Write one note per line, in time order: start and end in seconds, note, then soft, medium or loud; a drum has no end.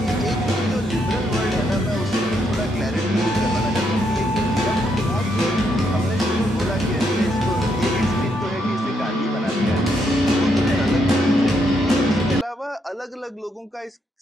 0.00 0.67 F#5 medium
0.07 0.27 B0 medium
0.07 0.28 B1 loud
0.07 kick loud
0.07 open hi-hat medium
0.28 0.47 D1 medium
0.28 0.49 D2 loud
0.28 kick loud
0.28 open hi-hat medium
0.39 snare soft
0.47 0.67 G1 loud
0.47 0.69 G2 loud
0.47 snare loud
0.47 open hi-hat medium
0.69 0.88 B0 medium
0.69 0.86 B1 medium
0.69 open hi-hat medium
0.90 1.09 B0 medium
0.90 1.07 B1 medium
0.90 1.11 A5 loud
0.90 kick medium
0.90 open hi-hat medium
1.11 1.29 D1 medium
1.11 1.30 D2 loud
1.11 1.52 F#5 medium
1.11 kick loud
1.11 open hi-hat medium
1.29 1.49 B0 medium
1.29 1.47 B1 medium
1.29 snare loud
1.29 open hi-hat medium
1.51 1.70 B0 medium
1.51 1.72 B1 loud
1.51 1.93 E5 medium
1.51 kick loud
1.51 open hi-hat medium
1.71 1.91 B0 medium
1.71 1.88 B1 medium
1.71 kick loud
1.71 open hi-hat medium
1.91 2.11 G1 medium
1.91 2.13 G2 medium
1.91 2.33 D5 medium
1.91 open hi-hat medium
2.12 2.31 A1 loud
2.12 2.33 A2 loud
2.12 snare loud
2.12 open hi-hat medium
2.32 2.52 B0 loud
2.32 2.53 B1 loud
2.32 kick loud
2.32 open hi-hat medium
2.53 2.91 D1 loud
2.53 2.94 D2 loud
2.53 kick loud
2.53 open hi-hat medium
2.74 open hi-hat medium
2.94 3.13 G1 loud
2.94 3.13 G2 loud
2.94 snare medium
3.14 3.33 A1 medium
3.14 3.34 A2 loud
3.14 3.74 A5 loud
3.14 snare medium
3.25 snare medium
3.30 9.79 B3 medium
3.30 9.79 F#4 medium
3.30 9.80 B4 medium
3.34 3.54 B0 medium
3.34 3.54 B1 loud
3.34 kick loud
3.34 crash loud
3.54 3.74 D1 medium
3.54 3.74 D2 loud
3.54 kick medium
3.54 open hi-hat medium
3.74 3.94 G1 loud
3.74 3.95 G2 loud
3.74 3.98 B5 loud
3.74 snare loud
3.74 open hi-hat medium
3.95 4.14 B0 medium
3.95 4.12 B1 medium
3.95 4.35 A5 loud
3.95 open hi-hat medium
4.16 4.35 B0 medium
4.16 4.32 B1 medium
4.16 kick medium
4.16 open hi-hat medium
4.36 4.55 D1 medium
4.36 4.55 D2 loud
4.36 4.76 A5 medium
4.36 kick loud
4.36 open hi-hat medium
4.55 4.75 B0 medium
4.55 4.72 B1 medium
4.55 snare loud
4.55 open hi-hat medium
4.76 4.95 B0 loud
4.76 4.94 B1 loud
4.76 4.98 B5 loud
4.76 kick loud
4.76 open hi-hat medium
4.95 5.15 B0 medium
4.95 5.12 B1 medium
4.95 5.17 D6 loud
4.95 kick loud
4.95 open hi-hat medium
5.14 5.35 G1 medium
5.14 5.35 G2 loud
5.14 open hi-hat medium
5.19 6.37 D6 loud
5.30 snare soft
5.36 5.56 A1 loud
5.36 5.55 A2 loud
5.36 snare loud
5.36 open hi-hat medium
5.56 5.77 B0 loud
5.56 5.76 B1 loud
5.56 kick loud
5.56 open hi-hat medium
5.76 6.16 F#1 loud
5.76 6.16 F#2 loud
5.76 kick loud
5.76 open hi-hat medium
5.99 open hi-hat medium
6.17 6.38 E1 loud
6.17 6.37 E2 loud
6.17 snare loud
6.17 open hi-hat medium
6.38 6.58 B0 medium
6.38 6.55 B1 medium
6.38 open hi-hat medium
6.59 6.79 B0 loud
6.59 6.78 B1 loud
6.59 kick loud
6.59 open hi-hat medium
6.79 6.99 D1 medium
6.79 6.99 D2 loud
6.79 kick loud
6.79 open hi-hat medium
7.00 7.19 G1 loud
7.00 7.20 G2 loud
7.00 snare loud
7.00 open hi-hat medium
7.20 7.39 B0 medium
7.20 7.37 B1 medium
7.20 7.39 E5 loud
7.20 7.38 A5 loud
7.20 open hi-hat medium
7.39 7.60 B0 medium
7.39 7.57 B1 medium
7.39 7.58 E5 medium
7.39 7.60 A5 loud
7.39 kick medium
7.39 open hi-hat medium
7.58 7.80 D1 medium
7.58 7.81 D2 loud
7.58 7.79 F#5 medium
7.58 7.80 B5 medium
7.58 kick loud
7.58 open hi-hat medium
7.81 8.01 B0 medium
7.81 7.98 B1 medium
7.81 8.00 F#5 medium
7.81 8.01 B5 medium
7.81 snare loud
7.81 open hi-hat medium
8.00 8.21 B0 medium
8.00 8.21 B1 loud
8.00 8.20 A5 medium
8.00 8.21 D6 loud
8.00 kick loud
8.00 open hi-hat medium
8.23 8.39 B1 medium
8.23 8.42 A5 medium
8.23 8.43 D6 medium
8.43 8.63 G2 loud
8.43 9.63 D6 loud
8.64 8.83 A2 loud
8.84 9.05 B1 loud
9.05 9.44 D2 loud
9.46 9.65 G2 loud
9.46 snare medium
9.57 high tom medium
9.67 9.86 A2 loud
9.67 mid tom medium
9.76 floor tom medium
9.86 10.04 B0 medium
9.86 10.05 B1 loud
9.86 10.05 F#2 loud
9.86 10.06 B2 loud
9.86 10.07 D5 loud
9.86 kick loud
9.86 crash loud
9.86 crash medium
10.05 10.24 B0 medium
10.05 10.25 B1 medium
10.05 10.25 F#2 medium
10.05 10.26 B2 loud
10.10 10.27 D5 loud
10.25 10.63 B0 loud
10.25 10.45 B1 medium
10.25 10.45 F#2 loud
10.25 10.46 B2 loud
10.25 10.65 D5 loud
10.25 snare loud
10.25 crash medium
10.38 snare soft
10.46 10.65 B1 medium
10.46 10.66 F#2 medium
10.46 10.66 B2 medium
10.57 kick medium
10.66 10.85 B0 loud
10.66 10.85 B1 loud
10.66 10.86 F#2 loud
10.66 10.87 B2 loud
10.66 11.14 E5 loud
10.66 kick loud
10.66 crash medium
10.87 11.04 B0 medium
10.87 11.06 B1 loud
10.87 11.06 F#2 medium
10.87 11.07 B2 loud
10.87 kick medium
11.05 11.24 F#1 loud
11.05 11.25 B1 medium
11.05 11.25 F#2 loud
11.05 11.26 B2 loud
11.05 crash medium
11.09 snare loud
11.14 11.27 D5 loud
11.26 11.45 A1 medium
11.26 11.45 B1 medium
11.26 11.46 F#2 medium
11.26 11.46 B2 loud
11.26 12.11 D5 loud
11.46 11.85 B0 medium
11.46 11.66 B1 loud
11.46 11.67 F#2 loud
11.46 11.67 B2 loud
11.46 kick loud
11.46 crash medium
11.68 11.87 B1 loud
11.68 11.88 F#2 medium
11.68 11.88 B2 loud
11.87 12.06 B0 loud
11.87 12.07 B1 loud
11.87 12.08 F#2 loud
11.87 12.08 B2 loud
11.87 snare loud
11.87 crash medium
12.01 snare soft
12.07 12.26 B0 loud
12.07 12.28 B1 medium
12.07 12.28 F#2 loud
12.07 12.28 B2 medium
12.07 12.41 B4 loud
12.20 kick medium
12.29 12.41 B0 loud
12.29 12.41 B1 loud
12.29 12.41 F#2 loud
12.29 12.41 B2 loud
12.29 kick loud
12.29 crash medium